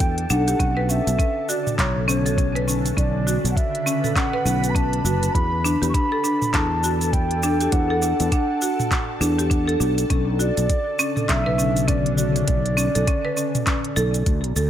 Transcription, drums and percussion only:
0.00 kick loud
0.00 closed hi-hat medium
0.00 shaker soft
0.18 closed hi-hat soft
0.30 shaker medium
0.48 closed hi-hat soft
0.48 shaker soft
0.60 kick loud
0.60 closed hi-hat medium
0.60 shaker soft
0.90 shaker medium
1.07 closed hi-hat soft
1.07 shaker soft
1.19 kick loud
1.19 closed hi-hat medium
1.19 shaker soft
1.49 shaker medium
1.67 mid tom medium
1.67 shaker soft
1.79 kick loud
1.79 clap medium
1.79 closed hi-hat medium
1.79 shaker soft
2.09 shaker medium
2.26 closed hi-hat soft
2.26 shaker medium
2.38 kick loud
2.38 closed hi-hat medium
2.38 shaker soft
2.56 closed hi-hat soft
2.68 shaker medium
2.86 closed hi-hat soft
2.86 shaker soft
2.97 kick loud
2.97 closed hi-hat medium
2.97 shaker soft
3.28 shaker medium
3.45 closed hi-hat soft
3.45 shaker soft
3.57 kick loud
3.57 closed hi-hat medium
3.57 shaker soft
3.75 closed hi-hat soft
3.87 shaker medium
4.04 mid tom medium
4.04 shaker soft
4.16 kick loud
4.16 clap medium
4.16 closed hi-hat medium
4.16 shaker soft
4.46 shaker medium
4.64 closed hi-hat soft
4.64 shaker soft
4.75 kick loud
4.75 closed hi-hat medium
4.75 shaker soft
4.93 closed hi-hat soft
5.06 shaker medium
5.23 closed hi-hat soft
5.23 shaker soft
5.35 kick loud
5.35 closed hi-hat medium
5.35 shaker soft
5.65 shaker medium
5.83 closed hi-hat soft
5.83 shaker soft
5.94 kick loud
5.94 closed hi-hat medium
5.94 shaker soft
6.25 shaker medium
6.42 mid tom medium
6.42 shaker soft
6.54 kick loud
6.54 clap medium
6.54 closed hi-hat medium
6.54 shaker soft
6.84 shaker medium
7.01 closed hi-hat soft
7.01 shaker soft
7.13 kick loud
7.13 closed hi-hat medium
7.13 shaker soft
7.31 closed hi-hat soft
7.43 shaker medium
7.61 closed hi-hat soft
7.61 shaker soft
7.72 kick loud
7.72 closed hi-hat medium
7.72 shaker soft
8.02 shaker medium
8.20 closed hi-hat soft
8.20 shaker soft
8.32 kick loud
8.32 closed hi-hat medium
8.32 shaker soft
8.62 shaker medium
8.80 mid tom medium
8.80 shaker soft
8.91 kick loud
8.91 clap medium
8.91 closed hi-hat medium
8.91 shaker soft
9.22 shaker medium
9.39 closed hi-hat soft
9.39 shaker soft
9.51 kick loud
9.51 closed hi-hat medium
9.51 shaker soft
9.69 closed hi-hat soft
9.81 shaker medium
9.98 closed hi-hat soft
9.98 shaker soft
10.10 kick loud
10.10 closed hi-hat medium
10.10 shaker soft
10.40 shaker medium
10.57 closed hi-hat soft
10.57 shaker soft
10.70 kick loud
10.70 closed hi-hat medium
10.70 shaker soft
10.99 shaker medium
11.17 mid tom medium
11.17 shaker soft
11.29 kick loud
11.29 clap medium
11.29 closed hi-hat medium
11.29 shaker soft
11.59 shaker medium
11.77 closed hi-hat soft
11.77 shaker soft
11.88 kick loud
11.88 closed hi-hat medium
11.88 shaker soft
12.06 closed hi-hat soft
12.18 shaker medium
12.36 closed hi-hat soft
12.36 shaker soft
12.48 kick loud
12.48 closed hi-hat medium
12.48 shaker soft
12.66 closed hi-hat soft
12.78 shaker medium
12.95 closed hi-hat soft
12.95 shaker soft
13.07 kick loud
13.07 closed hi-hat medium
13.07 shaker soft
13.37 shaker medium
13.55 closed hi-hat soft
13.55 mid tom medium
13.55 shaker soft
13.67 kick loud
13.67 clap medium
13.67 closed hi-hat medium
13.67 shaker soft
13.84 closed hi-hat soft
13.97 shaker medium
14.14 closed hi-hat soft
14.14 shaker soft
14.26 kick loud
14.26 closed hi-hat medium
14.26 shaker soft
14.44 closed hi-hat soft
14.56 shaker medium

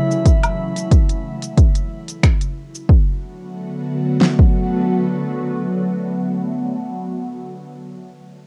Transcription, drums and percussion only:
0.11 shaker medium
0.26 kick medium
0.26 closed hi-hat medium
0.26 shaker medium
0.43 closed hi-hat soft
0.43 low woodblock medium
0.43 shaker soft
0.76 closed hi-hat soft
0.76 shaker medium
0.91 kick loud
0.91 closed hi-hat medium
0.91 shaker medium
1.09 closed hi-hat soft
1.09 shaker soft
1.42 closed hi-hat soft
1.42 shaker medium
1.57 kick loud
1.57 closed hi-hat medium
1.57 shaker soft
1.75 closed hi-hat soft
1.75 shaker soft
2.08 closed hi-hat soft
2.08 shaker medium
2.23 finger snap medium
2.23 kick loud
2.23 closed hi-hat medium
2.23 shaker medium
2.41 closed hi-hat soft
2.41 shaker soft
2.75 shaker medium
2.89 kick loud
4.21 snare medium
4.39 kick medium

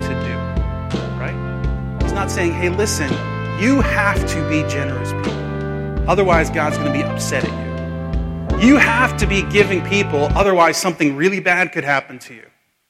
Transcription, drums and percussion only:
0.21 snare soft
0.21 ride medium
0.57 kick loud
0.57 ride soft
0.91 snare loud
0.91 clap medium
0.91 ride medium
1.28 ride soft
1.64 kick medium
1.64 ride soft
2.01 kick loud
2.01 ride medium
2.37 ride medium
2.73 ride soft
3.08 snare loud
3.08 clap medium
3.08 ride medium
3.45 ride soft
3.80 kick medium
3.80 ride soft
4.17 kick loud
4.17 ride medium
4.53 ride medium
4.89 ride soft
5.24 snare loud
5.24 clap loud
5.24 ride medium
5.61 ride soft
5.97 kick medium
5.97 ride soft
6.33 kick loud
6.33 ride loud
6.70 snare soft
6.70 ride medium
7.06 ride soft
7.41 snare loud
7.41 clap loud
7.41 ride medium
7.77 ride soft
8.13 kick medium
8.13 ride soft
8.50 kick loud
8.50 ride medium
8.86 ride medium
9.22 kick loud
9.22 ride soft
9.58 snare loud
9.58 clap loud
9.58 ride medium
9.94 ride soft
10.30 kick loud
10.30 ride soft

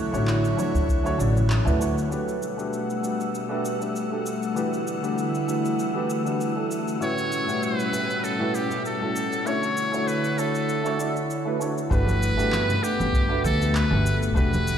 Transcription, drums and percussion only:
0.14 cabasa soft
0.27 clap loud
0.27 cabasa soft
0.45 cabasa soft
0.58 high conga medium
0.58 cabasa medium
0.75 cabasa soft
0.89 kick loud
0.89 cabasa soft
1.06 cabasa soft
1.20 cabasa medium
1.36 high conga medium
1.36 low conga medium
1.36 cabasa soft
1.50 clap loud
1.50 cabasa soft
1.65 low conga medium
1.65 cabasa soft
1.81 cabasa medium
1.98 cabasa soft
2.12 cabasa soft
2.28 cabasa soft
2.43 cabasa medium
2.59 cabasa soft
2.73 cabasa soft
2.90 cabasa soft
3.04 cabasa medium
3.21 cabasa soft
3.35 cabasa soft
3.65 cabasa medium
3.82 cabasa soft
3.96 cabasa soft
4.26 cabasa medium
4.43 cabasa soft
4.57 cabasa soft
4.73 cabasa soft
4.87 cabasa medium
5.04 cabasa soft
5.18 cabasa soft
5.35 cabasa soft
5.49 cabasa medium
5.65 cabasa soft
5.79 cabasa soft
6.10 cabasa medium
6.26 cabasa soft
6.41 cabasa soft
6.71 cabasa medium
6.88 cabasa soft
7.02 cabasa soft
7.18 cabasa soft
7.32 cabasa medium
7.49 cabasa soft
7.63 cabasa soft
7.80 cabasa soft
7.94 cabasa medium
8.10 cabasa soft
8.24 cabasa soft
8.55 cabasa medium
8.71 cabasa soft
8.86 cabasa soft
9.16 cabasa medium
9.33 cabasa soft
9.47 cabasa soft
9.63 cabasa soft
9.77 cabasa medium
9.94 cabasa soft
10.08 cabasa soft
10.24 cabasa soft
10.39 cabasa medium
10.55 cabasa soft
10.69 cabasa soft
10.86 cabasa soft
11.00 cabasa medium
11.16 cabasa soft
11.31 cabasa soft
11.61 cabasa medium
11.78 cabasa soft
11.91 kick loud
11.91 cabasa soft
12.06 high conga medium
12.06 cabasa soft
12.23 cabasa medium
12.39 cabasa soft
12.52 clap loud
12.52 high conga medium
12.52 cabasa soft
12.69 low conga medium
12.69 cabasa soft
12.84 cabasa medium
12.99 high conga loud
12.99 cabasa soft
13.13 kick loud
13.13 cabasa soft
13.44 kick medium
13.44 high conga medium
13.44 cabasa medium
13.62 cabasa soft
13.75 clap loud
13.75 cabasa soft
13.91 high conga medium
14.06 cabasa medium
14.23 cabasa soft
14.36 kick loud
14.36 cabasa soft
14.53 high conga medium
14.53 cabasa soft
14.68 cabasa medium

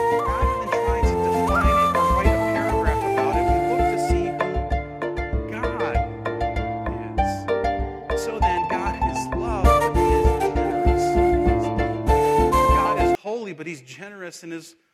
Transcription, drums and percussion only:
0.28 bombo low soft
0.42 bombo low medium
0.72 bombo rim medium
0.88 bombo low medium
1.03 bombo low medium
1.49 bombo low medium
1.64 bombo low medium
1.95 bombo rim medium
2.10 bombo low medium
2.25 bombo low medium
2.71 bombo low medium
2.86 bombo low medium
3.18 bombo rim soft
3.33 bombo low medium
3.48 bombo low medium
3.79 bombo low soft
4.10 bombo low medium
4.41 bombo rim medium
4.56 bombo low medium
4.71 bombo low medium
5.02 bombo rim medium
5.17 bombo low medium
5.33 bombo low medium
5.63 bombo rim medium
5.63 bombo low soft
5.95 bombo low medium
6.26 bombo rim medium
6.41 bombo low soft
6.56 bombo low medium
6.86 bombo rim soft
6.86 bombo low soft
7.17 bombo low medium
7.48 bombo rim soft
7.63 bombo low soft
7.79 bombo low medium
8.10 bombo rim medium
8.10 bombo low soft
8.40 bombo low medium
8.70 bombo rim soft
8.86 bombo low soft
9.02 bombo low medium
9.32 bombo rim soft
9.32 bombo low soft
9.48 bombo low soft
9.64 bombo low medium
9.94 bombo low medium
10.09 bombo low medium
10.24 bombo low medium
10.55 bombo low medium
10.86 bombo low medium
11.16 bombo low medium
11.32 bombo low medium
11.47 bombo low medium
11.77 bombo low medium
12.08 bombo low medium
12.39 bombo low medium
12.54 bombo low medium
12.69 bombo low medium
12.99 bombo low medium

